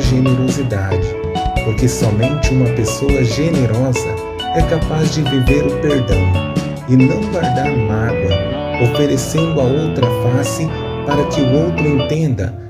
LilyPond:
<<
  \new Staff \with { instrumentName = "Clean electric guitar" } { \time 7/8 \key d \major \tempo 4 = 138 a'8 cis''4 r8 a'4 fis''8 | cis''8 a'4 e''8 a'4 cis''8 | a'8 cis''4 r8 a'4 fis''8 | d''8 b'4 fis''8 b'4 d''8 |
a'8 cis''4 r8 a'4 fis''8 | a'4 b'8 d''4 a'8 d''8~ | d''8 cis''8 a'4 b'4 cis''8 | a'4 b'8 d''4 a'8 d''8 | }
  \new Staff \with { instrumentName = "Clean electric guitar" } { \time 7/8 \key d \major << { fis4 cis'8 fis'8 cis'8 e'8 fis8~ | fis4 cis'8 e'8 cis'8 d'16 e'16 a8 | r4 cis'8 e'8 cis'8 e'8 a8 | <d fis a fis'>4 a8 fis'8 a8 fis'8 fis8~ |
fis4 cis'8 e'8 cis'8 e'8 fis8~ | fis8 b8 fis8 fis'8 b8 fis4~ | fis8 cis'4. cis'8 fis4 | <e fis a d'>8 a8 fis8 d'8 a8 fis4 | } \\ { <a, d>8 d2. | b,8 d2. | b,8 d2. | b,8 d2. |
d,8 d2. | d,2. d8 | a,2. e8 | e,2. e8 | } >> }
  \new Staff \with { instrumentName = "Picked electric bass" } { \clef bass \time 7/8 \key d \major a,,8 a,,8 a,,8 r2 | b,,8 b,,4. b,,4. | b,,8 b,,8 b,,8 r2 | b,,8 b,,4. b,,4. |
d,8 d,8 d,8 r2 | d,4 a,,4 d4. | a,,4 e,4 a,4. | e,,4 b,,4 e,4. | }
  \new DrumStaff \with { instrumentName = "Drums" } \drummode { \time 7/8 <hh bd>8 <hh sn>8 <hh sn>8 hh8 tommh16 bd8 toml16 sn16 bd16 | <hh bd>8 <hh bd>8 <hh sn>8 hh8 <hh bd sn>8 hh8 hh8 | <hh bd>8 hh8 <hh sn>8 hh8 hh8 hh8 hh8 | <hh bd>8 <hh bd>8 <hh sn>8 hh8 <hh bd>8 hh8 hh8 |
<hh bd>8 hh8 <hh sn>8 hh8 sn8 sn16 sn16 sn16 sn16 | r4 r4 r4. | r4 r4 r4. | r4 r4 r4. | }
>>